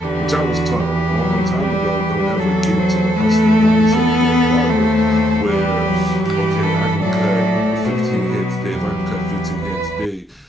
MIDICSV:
0, 0, Header, 1, 5, 480
1, 0, Start_track
1, 0, Key_signature, 1, "minor"
1, 0, Tempo, 784314
1, 1462, Time_signature, 4, 2, 24, 8
1, 1942, Tempo, 769231
1, 4342, Tempo, 847458
1, 5302, Tempo, 896861
1, 6021, End_track
2, 0, Start_track
2, 0, Title_t, "Cello"
2, 0, Program_c, 0, 42
2, 23, Note_on_c, 0, 71, 52
2, 491, Note_off_c, 0, 71, 0
2, 503, Note_on_c, 0, 71, 55
2, 974, Note_off_c, 0, 71, 0
2, 980, Note_on_c, 0, 71, 59
2, 1466, Note_on_c, 0, 69, 67
2, 1475, Note_off_c, 0, 71, 0
2, 1701, Note_on_c, 0, 72, 59
2, 1710, Note_off_c, 0, 69, 0
2, 1939, Note_on_c, 0, 71, 66
2, 1948, Note_off_c, 0, 72, 0
2, 2180, Note_on_c, 0, 69, 61
2, 2190, Note_off_c, 0, 71, 0
2, 2890, Note_on_c, 0, 72, 64
2, 2899, Note_off_c, 0, 69, 0
2, 3377, Note_on_c, 0, 71, 63
2, 3387, Note_off_c, 0, 72, 0
2, 3858, Note_off_c, 0, 71, 0
2, 3861, Note_on_c, 0, 71, 61
2, 4333, Note_off_c, 0, 71, 0
2, 4343, Note_on_c, 0, 74, 52
2, 4810, Note_on_c, 0, 72, 53
2, 4819, Note_off_c, 0, 74, 0
2, 5059, Note_on_c, 0, 71, 46
2, 5067, Note_off_c, 0, 72, 0
2, 5301, Note_off_c, 0, 71, 0
2, 5304, Note_on_c, 0, 71, 41
2, 6021, Note_off_c, 0, 71, 0
2, 6021, End_track
3, 0, Start_track
3, 0, Title_t, "Cello"
3, 0, Program_c, 1, 42
3, 19, Note_on_c, 1, 67, 54
3, 258, Note_on_c, 1, 66, 58
3, 268, Note_off_c, 1, 67, 0
3, 488, Note_on_c, 1, 67, 58
3, 497, Note_off_c, 1, 66, 0
3, 976, Note_off_c, 1, 67, 0
3, 982, Note_on_c, 1, 67, 63
3, 1463, Note_on_c, 1, 69, 61
3, 1473, Note_off_c, 1, 67, 0
3, 3370, Note_off_c, 1, 69, 0
3, 3374, Note_on_c, 1, 67, 64
3, 3844, Note_off_c, 1, 67, 0
3, 3848, Note_on_c, 1, 67, 63
3, 4100, Note_on_c, 1, 69, 63
3, 4110, Note_off_c, 1, 67, 0
3, 4337, Note_off_c, 1, 69, 0
3, 4341, Note_on_c, 1, 69, 55
3, 4810, Note_on_c, 1, 66, 46
3, 4818, Note_off_c, 1, 69, 0
3, 5302, Note_off_c, 1, 66, 0
3, 5308, Note_on_c, 1, 67, 36
3, 5726, Note_off_c, 1, 67, 0
3, 5779, Note_on_c, 1, 71, 45
3, 6021, Note_off_c, 1, 71, 0
3, 6021, End_track
4, 0, Start_track
4, 0, Title_t, "Cello"
4, 0, Program_c, 2, 42
4, 26, Note_on_c, 2, 50, 74
4, 463, Note_on_c, 2, 54, 57
4, 472, Note_off_c, 2, 50, 0
4, 499, Note_on_c, 2, 52, 75
4, 508, Note_off_c, 2, 54, 0
4, 743, Note_on_c, 2, 54, 78
4, 752, Note_off_c, 2, 52, 0
4, 982, Note_on_c, 2, 55, 81
4, 991, Note_off_c, 2, 54, 0
4, 1224, Note_on_c, 2, 52, 72
4, 1233, Note_off_c, 2, 55, 0
4, 1345, Note_on_c, 2, 55, 81
4, 1354, Note_off_c, 2, 52, 0
4, 1452, Note_off_c, 2, 55, 0
4, 1456, Note_on_c, 2, 54, 84
4, 1928, Note_off_c, 2, 54, 0
4, 1937, Note_on_c, 2, 57, 95
4, 2418, Note_on_c, 2, 59, 100
4, 2428, Note_off_c, 2, 57, 0
4, 2891, Note_on_c, 2, 57, 102
4, 2900, Note_off_c, 2, 59, 0
4, 3374, Note_off_c, 2, 57, 0
4, 3382, Note_on_c, 2, 55, 82
4, 3623, Note_on_c, 2, 54, 76
4, 3632, Note_off_c, 2, 55, 0
4, 3862, Note_on_c, 2, 52, 82
4, 3871, Note_off_c, 2, 54, 0
4, 4344, Note_on_c, 2, 54, 77
4, 4353, Note_off_c, 2, 52, 0
4, 4654, Note_on_c, 2, 57, 71
4, 4662, Note_off_c, 2, 54, 0
4, 4972, Note_on_c, 2, 54, 58
4, 4981, Note_off_c, 2, 57, 0
4, 5297, Note_off_c, 2, 54, 0
4, 5300, Note_on_c, 2, 54, 59
4, 5788, Note_on_c, 2, 52, 44
4, 5796, Note_off_c, 2, 54, 0
4, 6021, Note_off_c, 2, 52, 0
4, 6021, End_track
5, 0, Start_track
5, 0, Title_t, "Cello"
5, 0, Program_c, 3, 42
5, 0, Note_on_c, 3, 40, 60
5, 1439, Note_off_c, 3, 40, 0
5, 1463, Note_on_c, 3, 40, 64
5, 2895, Note_on_c, 3, 39, 67
5, 2904, Note_off_c, 3, 40, 0
5, 3374, Note_off_c, 3, 39, 0
5, 3378, Note_on_c, 3, 40, 65
5, 3851, Note_off_c, 3, 40, 0
5, 3860, Note_on_c, 3, 43, 61
5, 4344, Note_on_c, 3, 45, 61
5, 4352, Note_off_c, 3, 43, 0
5, 4815, Note_on_c, 3, 47, 53
5, 4824, Note_off_c, 3, 45, 0
5, 5310, Note_on_c, 3, 40, 44
5, 5318, Note_off_c, 3, 47, 0
5, 6021, Note_off_c, 3, 40, 0
5, 6021, End_track
0, 0, End_of_file